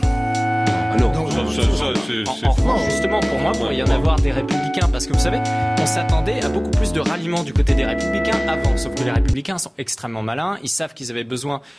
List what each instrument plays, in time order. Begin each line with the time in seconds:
0.01 bass clarinet A2, tine electric piano B3 C#4 E4 A4, flute F#5, kick, closed hi-hat
0.35 closed hi-hat
0.67 snare, closed hi-hat
0.99 kick, closed hi-hat
1.28 bass clarinet D2, tine electric piano A3 D4 F4 A4, closed hi-hat
1.62 bass clarinet F2, kick, closed hi-hat
1.95 snare, closed hi-hat
2.26 closed hi-hat
2.45 kick
2.57 bass clarinet C#2, tine electric piano B3 C#4 E4 A4, flute E5, kick, closed hi-hat
2.77 snare
2.90 closed hi-hat
3.22 snare, closed hi-hat
3.54 closed hi-hat
3.85 bass clarinet B2, tine electric piano C#4 D4 F#4 A4, kick, closed hi-hat
4.05 bass clarinet A2, kick
4.18 bass clarinet A2, kick, closed hi-hat
4.35 tine electric piano C#4 D4 F#4 A4
4.51 flute F#5, snare, closed hi-hat
4.81 kick, closed hi-hat
5.12 bass clarinet A2, tine electric piano B3 C#4 E4 A4, flute F#5, kick, closed hi-hat
5.45 closed hi-hat
5.77 snare, closed hi-hat
6.09 kick, closed hi-hat
6.39 bass clarinet D2, tine electric piano A3 D4 F4 A4, closed hi-hat
6.73 bass clarinet F2, kick, closed hi-hat
7.06 snare, closed hi-hat
7.36 closed hi-hat
7.56 kick
7.68 bass clarinet C#2, tine electric piano B3 C#4 E4 A4, flute E5, kick, closed hi-hat
8.01 closed hi-hat
8.32 snare, closed hi-hat
8.64 kick, closed hi-hat
8.96 bass clarinet B2, tine electric piano C#4 D4 F#4 A4, closed hi-hat
9.16 bass clarinet A2, kick
9.28 bass clarinet A2, kick, closed hi-hat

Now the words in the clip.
non. Ah non, en, revanche, justement, pour moi, pour y en avoir des républicains, parce que vous savez, on s'attendait à beaucoup plus de ralliement du côté des républicains avant, sauf que les républicains sont extrêmement malins, ils savent qu'ils avaient besoin